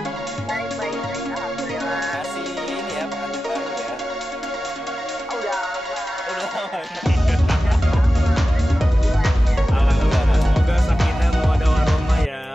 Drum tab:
CC |----------------|----------------|----------------|----------------|
HH |x-oxx-oxxxoxx-ox|x-oxx-oxxxoxx-ox|x-oxx-oxxxoxx-ox|xxoxxxoxxoox----|
CP |----------------|----------------|----------------|----------------|
SD |----------------|----------------|----------------|--------------oo|
T2 |---o-----o-----o|---o------o-----|---o-----o-----o|---o--o---o-----|
BD |----------------|----------------|----------------|----------------|

CC |x---------------|----------------|----------------|
HH |xxoxxxoxxxoxxxox|xxoxxxoxxxoxxxox|xxoxxxoxxxoxxxox|
CP |----x-------x---|----x-------x---|----x-------x---|
SD |----------------|----------------|----------------|
T2 |---o-----o-----o|---o------o-----|---o-----o-----o|
BD |o---o---o---o---|o---o---o---o---|o---o---o---o---|